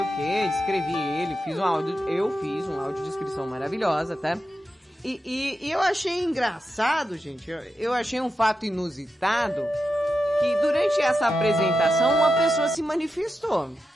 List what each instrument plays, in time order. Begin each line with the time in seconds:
Already playing: koto G3 D4 G4, shakuhachi G5
0.41 koto A4
0.94 koto D5
1.56 shakuhachi G4
9.32 shakuhachi D5
11.23 shakuhachi G5
11.29 koto E3, shakuhachi E5
11.58 koto A#3
11.85 koto E4
12.10 koto G4
12.36 koto A#4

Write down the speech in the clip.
o que, escrevi ele, fiz um áudio, eu fiz um áudio de descrição maravilhosa, tá? E, e, e eu achei engraçado, gente, eu, eu achei um fato inusitado, que durante essa apresentação uma pessoa se manifestou.